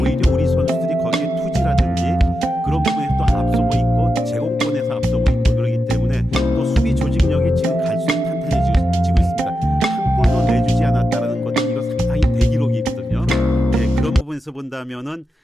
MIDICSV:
0, 0, Header, 1, 8, 480
1, 0, Start_track
1, 0, Key_signature, -1, "major"
1, 0, Tempo, 869565
1, 132, Time_signature, 4, 2, 24, 8
1, 7843, End_track
2, 0, Start_track
2, 0, Title_t, "Vibraphone"
2, 0, Program_c, 0, 11
2, 138, Note_on_c, 0, 72, 80
2, 358, Note_off_c, 0, 72, 0
2, 374, Note_on_c, 0, 76, 96
2, 852, Note_on_c, 0, 77, 91
2, 867, Note_off_c, 0, 76, 0
2, 1334, Note_on_c, 0, 79, 90
2, 1347, Note_off_c, 0, 77, 0
2, 1567, Note_off_c, 0, 79, 0
2, 1573, Note_on_c, 0, 79, 91
2, 1812, Note_on_c, 0, 77, 94
2, 1820, Note_off_c, 0, 79, 0
2, 2293, Note_on_c, 0, 74, 85
2, 2306, Note_off_c, 0, 77, 0
2, 2416, Note_off_c, 0, 74, 0
2, 2428, Note_on_c, 0, 72, 66
2, 3364, Note_off_c, 0, 72, 0
2, 3988, Note_on_c, 0, 72, 78
2, 4226, Note_on_c, 0, 76, 91
2, 4227, Note_off_c, 0, 72, 0
2, 4703, Note_on_c, 0, 77, 85
2, 4713, Note_off_c, 0, 76, 0
2, 5181, Note_on_c, 0, 79, 88
2, 5192, Note_off_c, 0, 77, 0
2, 5414, Note_off_c, 0, 79, 0
2, 5420, Note_on_c, 0, 79, 86
2, 5621, Note_on_c, 0, 76, 68
2, 5627, Note_off_c, 0, 79, 0
2, 5654, Note_off_c, 0, 76, 0
2, 5659, Note_on_c, 0, 77, 82
2, 6139, Note_on_c, 0, 74, 91
2, 6150, Note_off_c, 0, 77, 0
2, 6197, Note_off_c, 0, 74, 0
2, 6267, Note_on_c, 0, 72, 61
2, 7204, Note_off_c, 0, 72, 0
2, 7820, Note_on_c, 0, 72, 85
2, 7843, Note_off_c, 0, 72, 0
2, 7843, End_track
3, 0, Start_track
3, 0, Title_t, "Tine electric piano"
3, 0, Program_c, 1, 4
3, 0, Control_c, 1, 64, 127
3, 0, Note_on_c, 1, 48, 71
3, 0, Note_on_c, 1, 58, 57
3, 0, Note_on_c, 1, 61, 68
3, 0, Note_on_c, 1, 64, 56
3, 0, Note_on_c, 1, 72, 73
3, 112, Note_on_c, 1, 53, 59
3, 124, Note_on_c, 1, 60, 56
3, 126, Note_off_c, 1, 48, 0
3, 129, Note_off_c, 1, 58, 0
3, 132, Note_off_c, 1, 61, 0
3, 132, Note_on_c, 1, 52, 44
3, 134, Note_off_c, 1, 64, 0
3, 140, Control_c, 1, 64, 0
3, 142, Note_on_c, 1, 67, 50
3, 151, Note_on_c, 1, 69, 63
3, 155, Note_off_c, 1, 72, 0
3, 228, Control_c, 1, 64, 127
3, 1780, Note_off_c, 1, 53, 0
3, 1786, Note_off_c, 1, 60, 0
3, 1790, Note_off_c, 1, 52, 0
3, 1795, Note_off_c, 1, 67, 0
3, 1798, Note_on_c, 1, 46, 57
3, 1799, Note_off_c, 1, 69, 0
3, 1808, Note_on_c, 1, 58, 47
3, 1817, Note_on_c, 1, 62, 58
3, 1818, Control_c, 1, 64, 0
3, 1827, Note_on_c, 1, 67, 53
3, 1837, Note_on_c, 1, 72, 66
3, 1914, Control_c, 1, 64, 127
3, 3463, Note_off_c, 1, 46, 0
3, 3468, Note_off_c, 1, 58, 0
3, 3472, Note_off_c, 1, 62, 0
3, 3477, Note_off_c, 1, 67, 0
3, 3482, Note_off_c, 1, 72, 0
3, 3485, Note_on_c, 1, 48, 62
3, 3490, Note_on_c, 1, 58, 54
3, 3497, Note_on_c, 1, 61, 62
3, 3500, Control_c, 1, 64, 0
3, 3500, Note_on_c, 1, 63, 42
3, 3506, Note_on_c, 1, 72, 70
3, 3536, Note_off_c, 1, 63, 0
3, 3537, Note_on_c, 1, 64, 66
3, 3597, Control_c, 1, 64, 127
3, 3959, Note_on_c, 1, 53, 56
3, 3967, Note_on_c, 1, 60, 43
3, 3969, Note_off_c, 1, 48, 0
3, 3971, Note_off_c, 1, 58, 0
3, 3974, Note_off_c, 1, 61, 0
3, 3976, Note_on_c, 1, 52, 50
3, 3979, Note_off_c, 1, 72, 0
3, 3980, Control_c, 1, 64, 0
3, 3989, Note_on_c, 1, 67, 52
3, 3995, Note_off_c, 1, 64, 0
3, 3997, Note_on_c, 1, 68, 47
3, 4024, Note_off_c, 1, 68, 0
3, 4033, Note_on_c, 1, 69, 56
3, 4078, Control_c, 1, 64, 127
3, 5623, Note_off_c, 1, 53, 0
3, 5627, Note_off_c, 1, 60, 0
3, 5632, Note_off_c, 1, 52, 0
3, 5635, Note_on_c, 1, 46, 57
3, 5638, Note_off_c, 1, 67, 0
3, 5646, Note_on_c, 1, 58, 48
3, 5656, Note_on_c, 1, 61, 41
3, 5659, Control_c, 1, 64, 0
3, 5660, Note_off_c, 1, 69, 0
3, 5665, Note_on_c, 1, 67, 46
3, 5674, Note_on_c, 1, 72, 65
3, 5691, Note_on_c, 1, 62, 50
3, 5694, Note_off_c, 1, 61, 0
3, 5760, Control_c, 1, 64, 127
3, 7301, Note_off_c, 1, 46, 0
3, 7307, Note_off_c, 1, 58, 0
3, 7316, Note_off_c, 1, 67, 0
3, 7321, Note_off_c, 1, 72, 0
3, 7326, Note_on_c, 1, 48, 68
3, 7329, Note_off_c, 1, 62, 0
3, 7330, Note_on_c, 1, 58, 64
3, 7336, Note_on_c, 1, 61, 66
3, 7339, Control_c, 1, 64, 0
3, 7341, Note_on_c, 1, 64, 63
3, 7345, Note_on_c, 1, 72, 71
3, 7429, Control_c, 1, 64, 127
3, 7795, Note_on_c, 1, 53, 55
3, 7804, Note_on_c, 1, 60, 56
3, 7809, Note_off_c, 1, 48, 0
3, 7811, Note_off_c, 1, 58, 0
3, 7814, Note_off_c, 1, 61, 0
3, 7815, Note_on_c, 1, 52, 48
3, 7816, Note_off_c, 1, 64, 0
3, 7819, Note_off_c, 1, 72, 0
3, 7820, Control_c, 1, 64, 0
3, 7824, Note_on_c, 1, 67, 52
3, 7843, Note_off_c, 1, 52, 0
3, 7843, Note_off_c, 1, 53, 0
3, 7843, Note_off_c, 1, 60, 0
3, 7843, Note_off_c, 1, 67, 0
3, 7843, End_track
4, 0, Start_track
4, 0, Title_t, "Hollow-body jazz guitar"
4, 0, Program_c, 2, 26
4, 33, Note_on_c, 2, 60, 67
4, 98, Note_off_c, 2, 60, 0
4, 383, Note_on_c, 2, 60, 75
4, 462, Note_off_c, 2, 60, 0
4, 624, Note_on_c, 2, 62, 69
4, 703, Note_off_c, 2, 62, 0
4, 991, Note_on_c, 2, 60, 63
4, 1056, Note_off_c, 2, 60, 0
4, 1342, Note_on_c, 2, 60, 73
4, 1421, Note_off_c, 2, 60, 0
4, 1578, Note_on_c, 2, 57, 67
4, 1659, Note_off_c, 2, 57, 0
4, 1953, Note_on_c, 2, 58, 66
4, 2018, Note_off_c, 2, 58, 0
4, 2302, Note_on_c, 2, 60, 72
4, 2382, Note_off_c, 2, 60, 0
4, 2544, Note_on_c, 2, 62, 72
4, 2623, Note_off_c, 2, 62, 0
4, 2915, Note_on_c, 2, 60, 71
4, 2979, Note_off_c, 2, 60, 0
4, 3262, Note_on_c, 2, 60, 70
4, 3341, Note_off_c, 2, 60, 0
4, 3739, Note_on_c, 2, 58, 70
4, 3819, Note_off_c, 2, 58, 0
4, 3871, Note_on_c, 2, 60, 63
4, 3936, Note_off_c, 2, 60, 0
4, 4221, Note_on_c, 2, 60, 69
4, 4301, Note_off_c, 2, 60, 0
4, 4461, Note_on_c, 2, 62, 67
4, 4541, Note_off_c, 2, 62, 0
4, 4840, Note_on_c, 2, 60, 68
4, 4902, Note_off_c, 2, 60, 0
4, 5185, Note_on_c, 2, 60, 68
4, 5263, Note_off_c, 2, 60, 0
4, 5420, Note_on_c, 2, 57, 66
4, 5500, Note_off_c, 2, 57, 0
4, 5789, Note_on_c, 2, 58, 63
4, 5855, Note_off_c, 2, 58, 0
4, 6141, Note_on_c, 2, 60, 77
4, 6221, Note_off_c, 2, 60, 0
4, 6381, Note_on_c, 2, 62, 76
4, 6461, Note_off_c, 2, 62, 0
4, 6756, Note_on_c, 2, 60, 67
4, 6820, Note_off_c, 2, 60, 0
4, 7103, Note_on_c, 2, 60, 75
4, 7183, Note_off_c, 2, 60, 0
4, 7585, Note_on_c, 2, 58, 78
4, 7664, Note_off_c, 2, 58, 0
4, 7716, Note_on_c, 2, 60, 71
4, 7780, Note_off_c, 2, 60, 0
4, 7843, End_track
5, 0, Start_track
5, 0, Title_t, "Fingered electric bass"
5, 0, Program_c, 3, 33
5, 136, Note_on_c, 3, 29, 91
5, 331, Note_off_c, 3, 29, 0
5, 856, Note_on_c, 3, 36, 83
5, 989, Note_on_c, 3, 41, 87
5, 998, Note_off_c, 3, 36, 0
5, 1272, Note_off_c, 3, 41, 0
5, 1470, Note_on_c, 3, 38, 66
5, 1556, Note_off_c, 3, 38, 0
5, 1709, Note_on_c, 3, 36, 83
5, 1795, Note_off_c, 3, 36, 0
5, 1815, Note_on_c, 3, 34, 80
5, 2011, Note_off_c, 3, 34, 0
5, 2058, Note_on_c, 3, 34, 102
5, 2252, Note_off_c, 3, 34, 0
5, 2778, Note_on_c, 3, 34, 84
5, 2884, Note_off_c, 3, 34, 0
5, 2912, Note_on_c, 3, 46, 84
5, 2997, Note_off_c, 3, 46, 0
5, 3016, Note_on_c, 3, 46, 80
5, 3211, Note_off_c, 3, 46, 0
5, 3254, Note_on_c, 3, 34, 73
5, 3450, Note_off_c, 3, 34, 0
5, 3496, Note_on_c, 3, 36, 81
5, 3603, Note_off_c, 3, 36, 0
5, 3735, Note_on_c, 3, 37, 74
5, 3869, Note_off_c, 3, 37, 0
5, 3869, Note_on_c, 3, 36, 64
5, 3976, Note_on_c, 3, 29, 88
5, 3984, Note_off_c, 3, 36, 0
5, 4171, Note_off_c, 3, 29, 0
5, 4699, Note_on_c, 3, 36, 92
5, 4805, Note_off_c, 3, 36, 0
5, 4833, Note_on_c, 3, 41, 90
5, 5114, Note_off_c, 3, 41, 0
5, 5314, Note_on_c, 3, 38, 75
5, 5398, Note_off_c, 3, 38, 0
5, 5552, Note_on_c, 3, 36, 74
5, 5656, Note_off_c, 3, 36, 0
5, 5656, Note_on_c, 3, 34, 74
5, 5851, Note_off_c, 3, 34, 0
5, 5895, Note_on_c, 3, 34, 92
5, 6091, Note_off_c, 3, 34, 0
5, 6619, Note_on_c, 3, 34, 83
5, 6725, Note_off_c, 3, 34, 0
5, 6753, Note_on_c, 3, 46, 87
5, 7034, Note_off_c, 3, 46, 0
5, 7236, Note_on_c, 3, 34, 87
5, 7344, Note_off_c, 3, 34, 0
5, 7344, Note_on_c, 3, 36, 83
5, 7732, Note_off_c, 3, 36, 0
5, 7818, Note_on_c, 3, 29, 88
5, 7843, Note_off_c, 3, 29, 0
5, 7843, End_track
6, 0, Start_track
6, 0, Title_t, "Muted fingered electric bass strokes"
6, 1340, Note_on_c, 9, 29, 39
6, 1395, Note_off_c, 9, 29, 0
6, 5179, Note_on_c, 9, 29, 34
6, 5234, Note_off_c, 9, 29, 0
6, 7102, Note_on_c, 9, 29, 43
6, 7157, Note_off_c, 9, 29, 0
6, 7843, End_track
7, 0, Start_track
7, 0, Title_t, "Muted hollow-body jazz guitar strokes"
7, 859, Note_on_c, 9, 29, 39
7, 914, Note_off_c, 9, 29, 0
7, 1821, Note_on_c, 9, 29, 42
7, 1876, Note_off_c, 9, 29, 0
7, 2784, Note_on_c, 9, 29, 41
7, 2839, Note_off_c, 9, 29, 0
7, 3504, Note_on_c, 9, 29, 39
7, 3559, Note_off_c, 9, 29, 0
7, 4706, Note_on_c, 9, 29, 39
7, 4761, Note_off_c, 9, 29, 0
7, 5664, Note_on_c, 9, 29, 42
7, 5719, Note_off_c, 9, 29, 0
7, 6622, Note_on_c, 9, 29, 41
7, 6678, Note_off_c, 9, 29, 0
7, 7342, Note_on_c, 9, 29, 38
7, 7397, Note_off_c, 9, 29, 0
7, 7843, End_track
8, 0, Start_track
8, 0, Title_t, "Drums"
8, 129, Note_on_c, 9, 42, 65
8, 132, Note_on_c, 9, 36, 87
8, 185, Note_off_c, 9, 42, 0
8, 187, Note_off_c, 9, 36, 0
8, 375, Note_on_c, 9, 42, 51
8, 430, Note_off_c, 9, 42, 0
8, 622, Note_on_c, 9, 42, 66
8, 628, Note_on_c, 9, 37, 98
8, 678, Note_off_c, 9, 42, 0
8, 683, Note_off_c, 9, 37, 0
8, 856, Note_on_c, 9, 42, 58
8, 911, Note_off_c, 9, 42, 0
8, 981, Note_on_c, 9, 42, 31
8, 986, Note_on_c, 9, 36, 85
8, 1036, Note_off_c, 9, 42, 0
8, 1041, Note_off_c, 9, 36, 0
8, 1087, Note_on_c, 9, 42, 69
8, 1142, Note_off_c, 9, 42, 0
8, 1219, Note_on_c, 9, 36, 82
8, 1274, Note_off_c, 9, 36, 0
8, 1332, Note_on_c, 9, 42, 61
8, 1388, Note_off_c, 9, 42, 0
8, 1573, Note_on_c, 9, 42, 57
8, 1588, Note_on_c, 9, 37, 96
8, 1628, Note_off_c, 9, 42, 0
8, 1643, Note_off_c, 9, 37, 0
8, 1811, Note_on_c, 9, 36, 90
8, 1813, Note_on_c, 9, 42, 57
8, 1866, Note_off_c, 9, 36, 0
8, 1868, Note_off_c, 9, 42, 0
8, 2051, Note_on_c, 9, 42, 65
8, 2106, Note_off_c, 9, 42, 0
8, 2294, Note_on_c, 9, 42, 54
8, 2350, Note_off_c, 9, 42, 0
8, 2541, Note_on_c, 9, 42, 70
8, 2546, Note_on_c, 9, 37, 98
8, 2596, Note_off_c, 9, 42, 0
8, 2602, Note_off_c, 9, 37, 0
8, 2777, Note_on_c, 9, 42, 58
8, 2832, Note_off_c, 9, 42, 0
8, 2903, Note_on_c, 9, 42, 29
8, 2907, Note_on_c, 9, 36, 87
8, 2958, Note_off_c, 9, 42, 0
8, 2962, Note_off_c, 9, 36, 0
8, 3009, Note_on_c, 9, 42, 71
8, 3012, Note_on_c, 9, 36, 76
8, 3064, Note_off_c, 9, 42, 0
8, 3067, Note_off_c, 9, 36, 0
8, 3258, Note_on_c, 9, 42, 64
8, 3313, Note_off_c, 9, 42, 0
8, 3385, Note_on_c, 9, 42, 26
8, 3440, Note_off_c, 9, 42, 0
8, 3496, Note_on_c, 9, 42, 62
8, 3511, Note_on_c, 9, 37, 93
8, 3551, Note_off_c, 9, 42, 0
8, 3566, Note_off_c, 9, 37, 0
8, 3733, Note_on_c, 9, 36, 70
8, 3736, Note_on_c, 9, 42, 54
8, 3788, Note_off_c, 9, 36, 0
8, 3791, Note_off_c, 9, 42, 0
8, 3869, Note_on_c, 9, 42, 31
8, 3925, Note_off_c, 9, 42, 0
8, 3972, Note_on_c, 9, 42, 63
8, 3973, Note_on_c, 9, 36, 87
8, 4027, Note_off_c, 9, 42, 0
8, 4028, Note_off_c, 9, 36, 0
8, 4216, Note_on_c, 9, 42, 54
8, 4271, Note_off_c, 9, 42, 0
8, 4339, Note_on_c, 9, 42, 34
8, 4394, Note_off_c, 9, 42, 0
8, 4464, Note_on_c, 9, 42, 70
8, 4469, Note_on_c, 9, 37, 89
8, 4519, Note_off_c, 9, 42, 0
8, 4525, Note_off_c, 9, 37, 0
8, 4697, Note_on_c, 9, 42, 55
8, 4752, Note_off_c, 9, 42, 0
8, 4828, Note_on_c, 9, 36, 81
8, 4883, Note_off_c, 9, 36, 0
8, 4932, Note_on_c, 9, 42, 73
8, 4987, Note_off_c, 9, 42, 0
8, 5061, Note_on_c, 9, 36, 78
8, 5116, Note_off_c, 9, 36, 0
8, 5178, Note_on_c, 9, 42, 65
8, 5233, Note_off_c, 9, 42, 0
8, 5308, Note_on_c, 9, 42, 24
8, 5363, Note_off_c, 9, 42, 0
8, 5417, Note_on_c, 9, 42, 61
8, 5432, Note_on_c, 9, 37, 100
8, 5472, Note_off_c, 9, 42, 0
8, 5487, Note_off_c, 9, 37, 0
8, 5654, Note_on_c, 9, 36, 83
8, 5657, Note_on_c, 9, 46, 40
8, 5709, Note_off_c, 9, 36, 0
8, 5712, Note_off_c, 9, 46, 0
8, 5793, Note_on_c, 9, 42, 29
8, 5848, Note_off_c, 9, 42, 0
8, 5898, Note_on_c, 9, 42, 61
8, 5953, Note_off_c, 9, 42, 0
8, 6139, Note_on_c, 9, 42, 58
8, 6194, Note_off_c, 9, 42, 0
8, 6384, Note_on_c, 9, 42, 69
8, 6390, Note_on_c, 9, 37, 93
8, 6440, Note_off_c, 9, 42, 0
8, 6445, Note_off_c, 9, 37, 0
8, 6619, Note_on_c, 9, 42, 53
8, 6674, Note_off_c, 9, 42, 0
8, 6749, Note_on_c, 9, 36, 93
8, 6804, Note_off_c, 9, 36, 0
8, 6851, Note_on_c, 9, 42, 75
8, 6853, Note_on_c, 9, 36, 72
8, 6906, Note_off_c, 9, 42, 0
8, 6908, Note_off_c, 9, 36, 0
8, 7097, Note_on_c, 9, 42, 60
8, 7152, Note_off_c, 9, 42, 0
8, 7334, Note_on_c, 9, 42, 60
8, 7349, Note_on_c, 9, 37, 94
8, 7390, Note_off_c, 9, 42, 0
8, 7405, Note_off_c, 9, 37, 0
8, 7576, Note_on_c, 9, 46, 39
8, 7631, Note_off_c, 9, 46, 0
8, 7712, Note_on_c, 9, 42, 28
8, 7767, Note_off_c, 9, 42, 0
8, 7815, Note_on_c, 9, 36, 95
8, 7817, Note_on_c, 9, 42, 59
8, 7843, Note_off_c, 9, 36, 0
8, 7843, Note_off_c, 9, 42, 0
8, 7843, End_track
0, 0, End_of_file